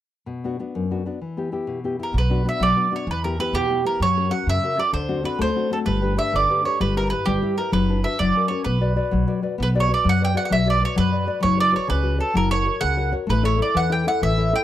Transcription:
0.26 nylon-string guitar B2
0.44 nylon-string guitar B3 D4 F#4
0.59 nylon-string guitar B3 D4 F#4
0.75 nylon-string guitar F#2
0.91 nylon-string guitar B3 D4 F#4
1.06 nylon-string guitar B3 D4 F#4
1.21 nylon-string guitar E3
1.37 nylon-string guitar B3 E4 G4
1.52 nylon-string guitar B3 E4 G4
1.67 nylon-string guitar B2
1.84 nylon-string guitar B3 E4 G4
1.99 nylon-string guitar B3 E4 G4, mandolin A#4
2.13 upright bass B1, nylon-string guitar B2
2.18 mandolin B4
2.30 nylon-string guitar B3 D4 F#4
2.45 nylon-string guitar B3 D4 F#4, mandolin E5
2.60 upright bass B1, nylon-string guitar F#3, mandolin D5
2.76 nylon-string guitar B3 D4 F#4
2.91 nylon-string guitar B3 D4 F#4
2.96 mandolin C#5
3.07 upright bass E2, nylon-string guitar E3, mandolin B4
3.24 nylon-string guitar B3 E4 G4, mandolin A#4
3.39 nylon-string guitar B3 E4 G4, mandolin B4
3.53 upright bass E2, nylon-string guitar B2, mandolin G4
3.70 nylon-string guitar B3 E4 G4
3.85 nylon-string guitar B3 E4 G4, mandolin A#4
4.00 upright bass F#2, nylon-string guitar F#3, mandolin C#5
4.17 nylon-string guitar C#4 F#4 A#4
4.30 nylon-string guitar C#4 F#4 A#4, mandolin F#5
4.47 upright bass F#2, nylon-string guitar C#3, mandolin E5
4.63 nylon-string guitar C#4 F#4 A#4
4.78 nylon-string guitar C#4 F#4 A#4, mandolin D5
4.92 upright bass D2, nylon-string guitar D3, mandolin C5
5.09 nylon-string guitar C4 D4 F#4
5.23 nylon-string guitar C4 D4 F#4, mandolin B4
5.39 upright bass D2, nylon-string guitar A3, mandolin C5
5.55 nylon-string guitar C4 D4 F#4
5.70 nylon-string guitar C4 D4 F#4, mandolin A4
5.86 upright bass G1, nylon-string guitar G3, mandolin B4
6.01 nylon-string guitar D4 G4 B4
6.17 nylon-string guitar D4 G4 B4, mandolin E5
6.32 upright bass G1, nylon-string guitar D3, mandolin D5
6.49 nylon-string guitar D4 G4 B4
6.64 nylon-string guitar D4 G4 B4, mandolin C#5
6.80 upright bass G1, nylon-string guitar G3, mandolin B4
6.97 nylon-string guitar E4 G4 B4, mandolin A#4
7.10 nylon-string guitar E4 G4 B4, mandolin B4
7.26 upright bass G1, nylon-string guitar G3, mandolin G4
7.42 nylon-string guitar E4 G4 B4
7.58 nylon-string guitar E4 G4 B4, mandolin A#4
7.72 upright bass F#1, nylon-string guitar F#3, mandolin B4
7.89 nylon-string guitar D4 F#4 B4
8.03 nylon-string guitar D4 F#4 B4, mandolin E5
8.19 upright bass F#1, nylon-string guitar F#3, mandolin D5
8.35 nylon-string guitar C#4 F#4 A#4
8.48 nylon-string guitar C#4 F#4 A#4, mandolin C#5
8.64 upright bass B1, nylon-string guitar B3, mandolin B4
8.81 nylon-string guitar F#4 B4 D5
8.96 nylon-string guitar F#4 B4 D5
9.11 upright bass B1, nylon-string guitar F#3
9.27 nylon-string guitar F#4 B4 D5
9.42 nylon-string guitar F#4 B4 D5
9.58 upright bass B1, nylon-string guitar B3
9.63 mandolin B4
9.75 nylon-string guitar F#4 B4 D5
9.80 mandolin C#5
9.89 nylon-string guitar F#4 B4 D5
9.94 mandolin D5
10.04 upright bass F#2, nylon-string guitar F#3
10.09 mandolin F#5
10.21 nylon-string guitar F#4 B4 D5, mandolin G5
10.34 nylon-string guitar F#4 B4 D5, mandolin F#5
10.45 mandolin F#5
10.50 upright bass B1, nylon-string guitar F#3, mandolin E5
10.66 nylon-string guitar F#4 B4 D5
10.70 mandolin D5
10.81 nylon-string guitar F#4 B4 D5
10.85 mandolin C#5
10.96 upright bass F#2, nylon-string guitar F#3, mandolin B4
11.11 nylon-string guitar F#4 B4 D5
11.27 nylon-string guitar F#4 B4 D5
11.40 upright bass F#1, nylon-string guitar F#3, mandolin C#5
11.57 nylon-string guitar F#4 B4 C#5, mandolin D5
11.72 nylon-string guitar F#4 B4 C#5, mandolin C#5
11.88 upright bass C#2, nylon-string guitar C#3, mandolin B4
12.03 nylon-string guitar F#4 B4 C#5
12.18 nylon-string guitar F#4 B4 C#5, mandolin A4
12.34 upright bass F#1, nylon-string guitar F#3, mandolin A#4
12.51 nylon-string guitar F#4 A#4 C#5, mandolin C#5
12.66 nylon-string guitar F#4 A#4 C#5
12.80 upright bass C#2, nylon-string guitar C#3, mandolin F#5
12.97 nylon-string guitar F#4 A#4 C#5
13.12 nylon-string guitar F#4 A#4 C#5
13.27 upright bass A1, nylon-string guitar A3, mandolin B4
13.43 nylon-string guitar E4 A4 C#5, mandolin C#5
13.58 nylon-string guitar E4 A4 C#5
13.62 mandolin D5
13.74 upright bass E2, nylon-string guitar E3, mandolin F#5
13.90 nylon-string guitar E4 A4 C#5, mandolin G5
14.06 nylon-string guitar E4 A4 C#5, mandolin F#5
14.21 upright bass A1, nylon-string guitar E3, mandolin E5
14.38 nylon-string guitar E4 A4 C#5
14.53 nylon-string guitar E4 A4 C#5, mandolin G5

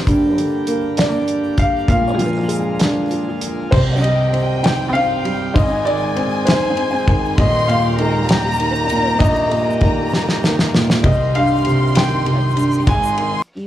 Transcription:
Already playing: pipe organ G3
0.06 upright piano G2, pipe organ D3 A#3 G4, kick, closed hi-hat
0.38 upright piano D3, closed hi-hat
0.67 upright piano A#3, closed hi-hat
0.97 upright piano D4, grand piano D5, snare, closed hi-hat
1.28 closed hi-hat
1.58 grand piano F5, kick, closed hi-hat
1.87 upright piano A#2, pipe organ G#3 A#3 F4, grand piano F5, kick, closed hi-hat
2.18 upright piano F3, closed hi-hat
2.48 upright piano G#3, closed hi-hat
2.80 upright piano D4, snare, closed hi-hat
3.11 closed hi-hat
3.41 closed hi-hat
3.71 upright piano C2 C3, pipe organ D#3 G3 C4 G4, grand piano C5, violin section G5, kick, crash
4.01 upright piano G3, grand piano D#5, ride
4.33 upright piano C4, ride
4.63 upright piano D#4, grand piano G5, snare, ride
4.93 upright piano C4, grand piano F5, ride
5.25 upright piano G3, ride
5.54 upright piano G#1 G#2, pipe organ G#3 G#4, grand piano D#5, violin section G#5, kick, ride
5.85 upright piano D#3, grand piano D5, ride
6.16 upright piano C4, ride
6.45 upright piano D#4, grand piano C5, snare, ride
6.77 upright piano C4, ride
7.08 upright piano D#3, kick, ride
7.37 upright piano D#1 D#2, pipe organ G3 A#3 G4, grand piano D#5, violin section C6, kick, ride
7.68 upright piano A#2, grand piano F5, ride
7.98 upright piano D#3, violin section A#5, ride
8.29 upright piano G3, grand piano G5, snare, ride
8.60 upright piano D#3, ride
8.90 upright piano A#2, ride
9.19 upright piano A#1, grand piano D#5, kick, ride
9.51 upright piano A#2, ride
9.81 upright piano D#3, violin section A#5, kick, ride
10.13 upright piano G3, snare
10.29 snare
10.44 upright piano D#3, snare
10.59 snare
10.75 upright piano A#2, snare
10.90 snare
11.03 upright piano C2, pipe organ C4, grand piano D#5, violin section C6, kick, ride
11.35 upright piano G2, grand piano F5, ride
11.65 upright piano C3, ride
11.95 upright piano D#3, grand piano G5, snare, ride
12.26 upright piano C3, ride
12.56 upright piano G2, ride
12.87 upright piano G#1 G#2, pipe organ G#3 G#4, grand piano G#5, violin section C6, kick, ride
13.18 upright piano D#3, ride

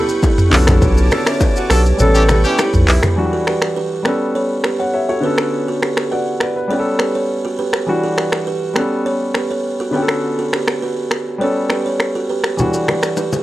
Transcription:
Already playing: grand piano G3 B3 C#4 A4, analog synth pad B4 G5 C#6
0.09 shaker
0.23 kalimba E4 A4, kick, high bongo, shaker
0.38 mid tom, shaker
0.50 sub bass B1, grand piano D3 B3 C#4, analog synth pad C#4 A5 D6, kalimba F#4 B4, clap, open hi-hat, shaker
0.55 grand piano A4
0.67 finger snap, kick, cross-stick, mid tom, low bongo, shaker
0.82 kalimba F#4 B4, kick, low conga, shaker
0.97 shaker
1.11 alto saxophone A4, kalimba B4 D5, finger snap, cross-stick, low bongo, shaker
1.26 kalimba C#5 E5, finger snap, cross-stick, shaker
1.40 kalimba B4 D5, kick, high bongo, shaker
1.56 alto saxophone F#4, shaker
1.70 sub bass B1, horn section D4 F#4 A4, kalimba G4 B4, alto saxophone A4, finger snap, cross-stick, open hi-hat, shaker
1.86 shaker
1.97 sub bass A1, grand piano G3 B3 C#4, alto saxophone A4, kalimba A4 C#5, analog synth pad B4 G5 C#6, low conga, shaker
2.02 grand piano A4
2.15 horn section C#4 E4 G4, shaker
2.29 kalimba G4 B4, finger snap, cross-stick, high bongo, low bongo, low conga, shaker
2.44 horn section C#4 E4 G4, shaker
2.58 kalimba E4 A4, alto saxophone G4, finger snap, cross-stick, high bongo, shaker
2.74 sub bass B1, mid tom, shaker
2.88 sub bass B1, alto saxophone E4, kalimba G4 B4, clap, open hi-hat, shaker
3.03 finger snap, cross-stick, mid tom, low bongo, shaker
3.16 grand piano E3 F#3 D4 F#4
3.23 grand piano G3
3.33 kalimba F#4 A4
3.47 kalimba G4 B4, finger snap, cross-stick
3.62 finger snap, cross-stick
3.77 kalimba G4 B4
4.03 grand piano G3 B3 C#4, finger snap, cross-stick
4.08 grand piano A4
4.35 kalimba A4 C#5
4.64 kalimba G4 B4, finger snap, cross-stick
4.80 kalimba A4 C#5, grand piano F#5
4.94 grand piano C#5 E5
5.09 kalimba F#4 A4, grand piano A4 C#5
5.21 grand piano D3 B3 C#4, kalimba F#4 B4
5.26 grand piano A4
5.38 finger snap, cross-stick
5.68 kalimba F#4 A4
5.82 kalimba G4 B4, finger snap, cross-stick
5.97 finger snap, cross-stick
6.11 kalimba F#4 B4, grand piano D5 F#5
6.40 grand piano B4 D5, finger snap, cross-stick
6.56 grand piano B4
6.68 grand piano G3 B3 C#4, kalimba A4 C#5
6.73 grand piano G4
6.79 grand piano A4
6.99 kalimba G4 B4, finger snap, cross-stick
7.15 kalimba A4 C#5
7.45 kalimba F#4 A4
7.59 kalimba G4 B4
7.73 finger snap, cross-stick
7.87 grand piano E3 G3 D4 F#4
8.04 kalimba F#4 A4
8.18 kalimba G4 B4, finger snap, cross-stick
8.32 finger snap, cross-stick
8.47 kalimba G4 B4
8.74 grand piano G3 B3 C#4, finger snap, cross-stick
8.79 grand piano A4
9.06 kalimba A4 C#5
9.34 kalimba G4 B4, finger snap, cross-stick
9.51 kalimba A4 C#5
9.80 kalimba F#4 A4
9.91 grand piano D3 B3 C#4, kalimba F#4 B4
9.96 grand piano G4
10.03 grand piano A4
10.08 finger snap, cross-stick
10.39 kalimba F#4 A4
10.53 kalimba G4 B4, finger snap, cross-stick
10.68 finger snap, cross-stick
10.82 kalimba F#4 B4
11.11 finger snap, cross-stick
11.38 grand piano G3 B3 C#4, kalimba A4 C#5
11.43 grand piano A4
11.70 kalimba G4 B4, finger snap, cross-stick
11.86 kalimba A4 C#5
12.00 finger snap, cross-stick
12.15 kalimba F#4 A4
12.29 kalimba G4 B4
12.44 finger snap, cross-stick
12.57 grand piano E3 G3 D4 F#4, low conga, shaker
12.74 kalimba F#4 A4, shaker
12.88 kalimba G4 B4, finger snap, cross-stick, low bongo
13.03 finger snap, cross-stick, shaker
13.17 kalimba G4 B4, high bongo, shaker
13.33 low bongo, shaker

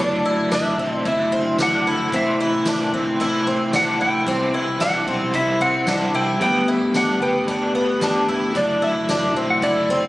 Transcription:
Already playing: picked electric bass F#1, tonewheel organ D3 F#3 A3 E4, overdriven electric guitar F#3
0.00 overdriven electric guitar A3 D4 E4 A4, twelve-string acoustic guitar D4, electric slide guitar D5
0.25 twelve-string acoustic guitar E4
0.38 picked electric bass F#1
0.51 picked electric bass F#1, twelve-string acoustic guitar D4, electric slide guitar E5, snare, closed hi-hat, tambourine
0.78 picked electric bass E1, twelve-string acoustic guitar C4, overdriven electric guitar E4 A4, kick
0.82 overdriven electric guitar D4
0.97 electric slide guitar D5
1.04 picked electric bass F#1, overdriven electric guitar A3 D4 E4, twelve-string acoustic guitar E4, kick, closed hi-hat
1.08 overdriven electric guitar A4, electric slide guitar E5
1.32 picked electric bass F#1, twelve-string acoustic guitar C4, kick
1.58 picked electric bass F#1, overdriven electric guitar A3 D4 E4, twelve-string acoustic guitar D4, snare, closed hi-hat, tambourine
1.62 overdriven electric guitar A4, electric slide guitar F#5
1.86 picked electric bass F#1, twelve-string acoustic guitar E4
2.12 picked electric bass A1, overdriven electric guitar A2 E3 A3 C4 E4 C5, tonewheel organ C3 E3, twelve-string acoustic guitar C4, kick, closed hi-hat
2.16 electric slide guitar E5
2.40 twelve-string acoustic guitar E4
2.52 picked electric bass A1
2.65 picked electric bass A1, twelve-string acoustic guitar D4, snare, closed hi-hat, tambourine
2.92 picked electric bass G1, twelve-string acoustic guitar C4, overdriven electric guitar C4 E4 C5, kick
2.97 overdriven electric guitar A3
3.19 picked electric bass A1, overdriven electric guitar A3 C4 E4, twelve-string acoustic guitar E4, kick, closed hi-hat
3.23 overdriven electric guitar C5
3.46 picked electric bass A1, twelve-string acoustic guitar C4, kick
3.73 picked electric bass A1, overdriven electric guitar A3 C4 E4, twelve-string acoustic guitar D4, electric slide guitar F#5, snare, closed hi-hat, tambourine
3.77 overdriven electric guitar C5
4.00 picked electric bass A1, twelve-string acoustic guitar E4, electric slide guitar G5, kick
4.26 picked electric bass C2, overdriven electric guitar C3 E3 G3 C4 E4 C5, tonewheel organ G3, twelve-string acoustic guitar C4, kick, closed hi-hat
4.54 twelve-string acoustic guitar E4
4.67 picked electric bass C2
4.80 picked electric bass C2, twelve-string acoustic guitar D4, electric slide guitar F#5, snare, closed hi-hat, tambourine
5.06 picked electric bass B1, twelve-string acoustic guitar C4, overdriven electric guitar C4 E4 C5, kick
5.11 overdriven electric guitar G3
5.32 picked electric bass C2, overdriven electric guitar G3 C4 E4, twelve-string acoustic guitar E4, electric slide guitar E5, kick, closed hi-hat
5.37 overdriven electric guitar C5
5.60 picked electric bass C2, twelve-string acoustic guitar C4, electric slide guitar F#5, kick
5.86 picked electric bass C2, overdriven electric guitar G3 C4 E4, twelve-string acoustic guitar D4, snare, closed hi-hat, tambourine
5.90 overdriven electric guitar C5
6.14 picked electric bass C2, twelve-string acoustic guitar E4, electric slide guitar G5
6.40 picked electric bass G1, tonewheel organ D3 A3 B3 G4, overdriven electric guitar G3 A3 D4 G4 B4, twelve-string acoustic guitar B3, electric slide guitar G5, kick, closed hi-hat
6.68 twelve-string acoustic guitar E4
6.82 picked electric bass G1
6.94 picked electric bass G1, twelve-string acoustic guitar D4, electric slide guitar F#5, snare, closed hi-hat, tambourine
7.20 picked electric bass F#1, twelve-string acoustic guitar B3, overdriven electric guitar G4 B4, electric slide guitar G5, kick
7.24 overdriven electric guitar D4
7.46 picked electric bass G1, overdriven electric guitar A3 D4 G4, twelve-string acoustic guitar D4, kick, closed hi-hat
7.51 overdriven electric guitar B4
7.75 picked electric bass G1, twelve-string acoustic guitar B3, kick
8.00 picked electric bass G1, overdriven electric guitar A3 D4 G4, twelve-string acoustic guitar D4, snare, closed hi-hat, tambourine
8.05 overdriven electric guitar B4
8.28 picked electric bass G1, twelve-string acoustic guitar E4, kick
8.54 picked electric bass F#1, tonewheel organ D3 F#3 E4, overdriven electric guitar F#3 A3 D4 E4 A4, twelve-string acoustic guitar D4, electric slide guitar D5, kick, closed hi-hat
8.82 twelve-string acoustic guitar E4, electric slide guitar E5
8.96 picked electric bass F#1
9.09 picked electric bass F#1, twelve-string acoustic guitar D4, snare, closed hi-hat, tambourine
9.34 picked electric bass E1, twelve-string acoustic guitar C4, overdriven electric guitar E4 A4, kick
9.39 overdriven electric guitar D4
9.50 electric slide guitar F#5
9.61 picked electric bass F#1, overdriven electric guitar A3 D4 E4, twelve-string acoustic guitar E4, electric slide guitar D5, kick, closed hi-hat
9.66 overdriven electric guitar A4
9.89 picked electric bass F#1, twelve-string acoustic guitar C4, kick

